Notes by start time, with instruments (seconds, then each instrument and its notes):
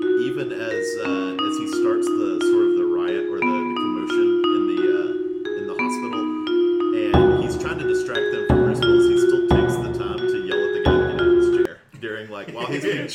0.02 marimba F#4
0.71 marimba A#4
1.05 marimba C#4
1.39 marimba D#4
1.73 marimba F4
2.07 marimba D#4
2.41 marimba F4
3.08 marimba G#4
3.42 marimba B3
3.77 marimba D#4
4.10 marimba F4
4.44 marimba D#4
4.77 marimba F#4
5.45 marimba G#4
5.79 marimba B3
6.13 marimba D#4
6.47 marimba F4
6.80 marimba D#4
7.14 marimba F#4, frame drum
7.81 marimba F#4
8.15 marimba G#4
8.49 marimba F#4, frame drum
8.82 marimba F4
9.17 marimba F#4
9.51 marimba F#4, frame drum
10.18 marimba F#4
10.52 marimba G#4
10.85 marimba F#4, frame drum
11.19 marimba F4
11.53 marimba F#4